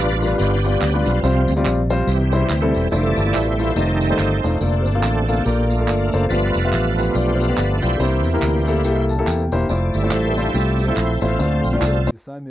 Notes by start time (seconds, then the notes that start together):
Already playing: A1 G2 G3 D4 F4 B4 D5
0.21 G3 D4 F4 A#4 B4, tambourine
0.27 B4
0.38 G1 B3 D4 G4, tambourine
0.64 G3 D4 F4 D5, tambourine
0.81 D2, clap, tambourine
0.94 G3 D4 F4 B4
1.05 B1 C4 F4, tambourine
1.23 C2 C3 F3 G3 C4 F4 C5, tambourine
1.48 D2, tambourine
1.57 G3 C4 F4 D5
1.65 A#1, clap, tambourine
1.90 G3 C4 F4 C5, tambourine
2.07 C2 C3 E3 G3 C4, tambourine
2.32 G3 C4 E4 C5, tambourine
2.50 D2, clap, tambourine
2.62 G3 C4 E4 A4
2.75 E1, tambourine
2.91 F1 E3 G3 A3 E4 F4 A4 C5 D5, tambourine
3.17 G1, tambourine
3.26 A3 E4 F4 D5
3.34 A1 E4 A4 C5, clap, tambourine
3.59 A3 E4 F4 A4, tambourine
3.76 F1 D#3 G3 A3 C4 D#4 F4 A4 C5, tambourine
4.01 tambourine
4.10 A3 D#4 F4 A4 C5
4.18 G1, clap, tambourine
4.43 E1 A3 D4 D#4 F4 A4 C5, tambourine
4.60 F1 D3 A3 A#3 C4 F4 A4 D5, tambourine
4.86 G1, tambourine
4.95 A#3 F4 A4 F5
5.02 A1 D4 A4, clap, tambourine
5.28 D3 A3 A#3 C4 F4 A4 F5, tambourine
5.45 A#1 A#3 D4 F4 G4 A4 D5, tambourine
5.70 A3 D4 F4, tambourine
5.80 A#3 F4 A4 D5
5.88 G1, clap, tambourine
6.13 F#1 A#3 F4 A4 C5, tambourine
6.29 G1 G2 F3 A3 B3 F4 G4 B4 D5, tambourine
6.55 F1, tambourine
6.64 B3 F4 G4 E5
6.71 A1 D4 F4 B4, clap, tambourine
6.98 B3 F4 G4 B4, tambourine
7.15 B1 B3 D4 F4 G4 D5, tambourine
7.40 tambourine
7.49 B3 F4 G4 B4 D5
7.57 G1 B4, clap, tambourine
7.82 B1 B3 E4 F4 G4 C5 D5, tambourine
7.99 C2 C3 E3 A#3 D4 E4 G4 C5, tambourine
8.24 E2, tambourine
8.34 A#3 E4 G4 A#4
8.42 D2, clap, tambourine
8.67 E3 A#3 D4 E4 G4 A4, tambourine
8.84 C2 A#3 E4 G4 A4, tambourine
9.09 A5, tambourine
9.19 A#3 E4 G4 A4
9.27 E2 G5, clap, tambourine
9.52 E1 A#3 E4 G4 C5 G5, tambourine
9.69 F1 A3 E4 F4 A4 C5 D5, tambourine
9.94 G1 G3 A3 E4, tambourine
10.04 A3 E4 F4 C5
10.11 A1 E4 A4 C5, clap, tambourine
10.37 A3 E4 F4 C5, tambourine
10.54 C2 A3 C4 E4 F4 G4 A4, tambourine
10.79 G3 A3 E4, tambourine
10.88 A3 E4 F4 A4 C5
10.97 A#1, clap, tambourine
11.21 A1 A3 C4 E4 F4 A4 C5, tambourine
11.39 D2 D3 A3 D4 F4 C5, tambourine
11.64 A#1, tambourine
11.73 A3 D4 F4 D5
11.81 C2 C4 F4 A4, clap, tambourine
12.06 F3 A3 C4 D4 E4 F4 C5, tambourine